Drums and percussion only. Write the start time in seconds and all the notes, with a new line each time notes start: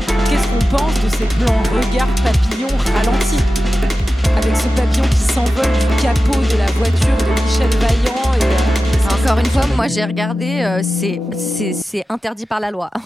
0.00 snare
0.08 closed hi-hat, ride, high bongo
0.18 snare
0.25 closed hi-hat, ride
0.34 snare, high bongo
0.43 snare, closed hi-hat, ride
0.53 high bongo
0.60 kick, snare, closed hi-hat, ride
0.70 ride
0.78 closed hi-hat, ride, high bongo
0.87 snare
0.96 snare, closed hi-hat, ride, high bongo
1.13 snare, closed hi-hat, ride
1.22 high bongo
1.30 snare, closed hi-hat, ride
1.38 snare, high bongo
1.47 kick, closed hi-hat, ride
1.64 closed hi-hat, ride, high bongo
1.82 snare, closed hi-hat, ride, high bongo
1.99 closed hi-hat, ride
2.08 high bongo
2.17 closed hi-hat, ride
2.26 snare, high bongo
2.34 kick, snare, closed hi-hat, ride
2.51 snare, closed hi-hat, ride, high bongo
2.69 closed hi-hat, ride, high bongo
2.78 snare
2.86 closed hi-hat, ride
2.95 snare, high bongo
3.04 closed hi-hat, ride
3.12 snare, high bongo
3.21 snare, closed hi-hat, ride
3.38 kick, snare, closed hi-hat, ride, high bongo
3.47 ride
3.56 closed hi-hat, ride, high bongo
3.64 snare
3.73 snare, closed hi-hat, ride
3.82 high bongo
3.90 snare, closed hi-hat, ride
3.99 kick, high bongo
4.08 snare, closed hi-hat, ride
4.17 snare
4.24 kick, closed hi-hat, ride
4.34 high bongo
4.42 closed hi-hat, ride
4.59 snare, closed hi-hat, ride, high bongo
4.76 closed hi-hat, ride, high bongo
4.94 closed hi-hat, ride
5.03 snare, high bongo
5.12 kick, snare, closed hi-hat, ride
5.21 high bongo
5.29 snare, closed hi-hat, ride
5.46 closed hi-hat, ride, high bongo
5.55 snare
5.63 closed hi-hat, ride, high bongo
5.73 snare
5.81 closed hi-hat, ride
5.90 snare, high bongo
5.98 snare, closed hi-hat, ride
6.08 high bongo
6.16 kick, snare, closed hi-hat, ride
6.25 ride
6.33 closed hi-hat, ride, high bongo
6.42 snare
6.50 snare, closed hi-hat, ride, high bongo
6.67 snare, closed hi-hat, ride
6.76 high bongo
6.85 snare, closed hi-hat, ride
6.93 snare, high bongo
7.02 kick, closed hi-hat, ride
7.19 closed hi-hat, ride, high bongo
7.36 snare, closed hi-hat, ride, high bongo
7.54 closed hi-hat, ride
7.64 high bongo
7.72 closed hi-hat, ride
7.80 snare, high bongo
7.88 kick, snare, closed hi-hat, ride
8.06 snare, closed hi-hat, ride, high bongo
8.15 snare, ride
8.24 closed hi-hat, high bongo
8.33 ride
8.41 closed hi-hat, ride
8.50 snare, high bongo
8.58 snare, closed hi-hat, ride
8.67 high bongo
8.76 snare, closed hi-hat, ride
8.85 snare, ride
8.93 kick, snare, closed hi-hat, high bongo
9.02 ride
9.10 snare, closed hi-hat, ride, high bongo
9.28 closed hi-hat, ride
9.37 high bongo
9.45 snare, closed hi-hat, ride
9.54 kick, high bongo
9.62 snare, closed hi-hat, ride
9.80 ride
9.97 ride
10.15 ride
10.31 ride
10.49 ride
10.58 snare
10.66 snare, ride
10.84 ride
11.02 ride
11.10 snare
11.18 ride
11.28 snare
11.36 ride
11.45 snare
11.53 ride
11.71 snare, open hi-hat, ride